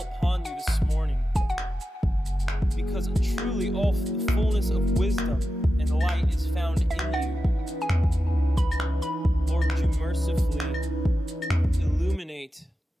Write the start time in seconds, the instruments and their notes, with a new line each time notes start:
Already playing: 808-style bass E1, synth pluck F#5
0.00 shaker
0.23 kick
0.45 synth pluck F#5, shaker
0.59 shaker
0.68 808-style bass G#1, finger snap
0.82 kick
0.90 shaker
1.13 808-style bass E1
1.35 synth pluck G#5, kick, shaker
1.50 synth pluck F#5, shaker
1.58 finger snap
1.80 shaker
2.03 808-style bass F#1, ambient pad F#3 A#3 E4 G#4, kick
2.26 shaker
2.40 shaker
2.48 finger snap
2.62 kick
2.71 shaker
3.16 kick, shaker
3.30 shaker
3.38 finger snap
3.61 shaker
3.83 ambient pad A#4, kick
4.06 shaker
4.20 shaker
4.28 808-style bass A#1, finger snap
4.43 kick
4.51 shaker
4.74 808-style bass F#1
4.87 shaker
4.96 kick, shaker
5.10 shaker
5.18 finger snap
5.33 kick
5.41 shaker
5.64 808-style bass C#2, ambient pad E3 C#4 D#4 B4, kick
5.87 shaker
6.01 claves, shaker
6.09 finger snap
6.23 kick
6.32 shaker
6.77 kick, shaker
6.91 synth pluck E5, shaker
6.99 synth pluck E5, finger snap
7.13 synth pluck F#5, claves
7.22 shaker
7.44 kick
7.67 shaker
7.81 synth pluck G#5, shaker
7.89 808-style bass E2, finger snap
8.04 kick
8.12 shaker
8.34 808-style bass C#2
8.57 synth pluck B5, kick, shaker
8.71 claves, shaker
8.80 finger snap
9.02 synth pluck B5, shaker
9.25 808-style bass C#2, kick
9.47 shaker
9.62 claves, shaker
9.70 finger snap
9.84 kick
9.92 shaker
10.38 kick, shaker
10.52 shaker
10.60 finger snap
10.74 claves
10.83 shaker
11.05 kick
11.28 shaker
11.42 claves, shaker
11.50 808-style bass E2, finger snap
11.65 kick
11.73 shaker
11.87 kick
11.96 808-style bass C#2
12.10 shaker